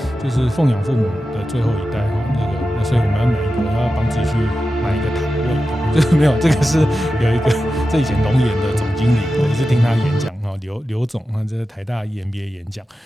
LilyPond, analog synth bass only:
\new Staff \with { instrumentName = "Analog synth bass" } { \clef bass \time 4/4 \key d \minor \tempo 4 = 93 d,8 d,8 r8 a,8 r8 d8 a,8 d8 | g,8 a,8 a,8 a8 d,8 d,8 r8 a,8 | r8 d8 a,8 d8 g,8 a,8 a,8 a8 | d,8 d,8 r8 a,8 r8 d8 a,8 d8 | }